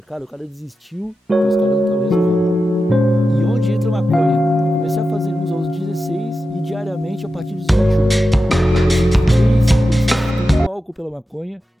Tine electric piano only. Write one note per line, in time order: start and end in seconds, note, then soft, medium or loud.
1.30 2.10 G#3 medium
1.30 2.10 F#4 medium
1.30 2.10 A#4 medium
1.30 2.11 C#5 medium
2.10 2.90 F3 medium
2.10 2.90 D#4 medium
2.10 2.91 F#4 medium
2.10 2.91 A4 medium
2.89 4.09 A#2 medium
2.89 4.10 G#3 medium
2.89 4.09 C#4 medium
2.89 4.11 C5 medium
4.09 7.25 D#3 medium
4.09 7.26 C#4 soft
4.09 4.18 F4 soft
4.13 7.28 F5 medium
4.18 7.30 F#4 medium
7.70 8.50 G#3 medium
7.70 8.50 F#4 medium
7.70 8.51 A#4 medium
7.70 7.79 C5 medium
7.79 8.54 C#5 medium
8.50 9.30 F3 medium
8.50 9.30 D#4 medium
8.50 9.30 F#4 medium
8.50 8.58 G#4 medium
8.58 9.34 A4 medium
9.29 10.49 A#2 medium
9.29 10.50 G#3 medium
9.29 10.49 C#4 medium
9.29 10.51 C5 medium
10.48 10.67 D#3 medium
10.48 10.67 C#4 medium
10.48 10.67 F#4 medium
10.53 10.59 D#5 soft
10.60 10.67 F5 medium